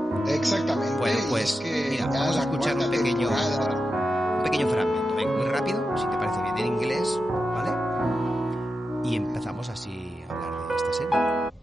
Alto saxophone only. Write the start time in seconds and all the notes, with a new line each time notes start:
Already playing: D#4
0.12 E4
0.76 G#4
2.02 C#4
2.63 F4
3.28 G#4
3.91 F#4
4.57 A4
5.22 C#5
5.56 G#4
5.89 F#4
6.59 A4
7.31 F#4
8.05 E4
8.81 D#4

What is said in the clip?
exactamente. Bueno, pues es que mira, vamos a escuchar un pequeño, temporada... un pequeño fragmento. Venga, muy rápido, si te parece bien, en inglés, ¿vale? Y empezamos así a hablar de esta serie.